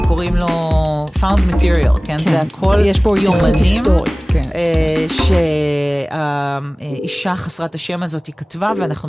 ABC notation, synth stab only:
X:1
M:4/4
L:1/16
Q:"Swing 16ths" 1/4=134
K:Clyd
V:1 name="Synth stab"
[DEFGA]6 z6 z [D_E=F_Bc] [DEFBc]2- | [D_E=F_Bc]12- [DEFBc] [DEFBc] [DEFBc]2- | [D_E=F_Bc]12- [DEFBc] z [DEFBc] z | z12 z [CDGAB] [CDGAB]2- |
[CDGAB]12- [CDGAB] [CDGAB] [CDGAB]2 |]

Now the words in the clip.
קוראים לו found material, כן? כן זה הכל יש פה התייחסות היסטורית, כן. אה, כן. שהאישה חסרת השם הזאת כתבה, ואנחנו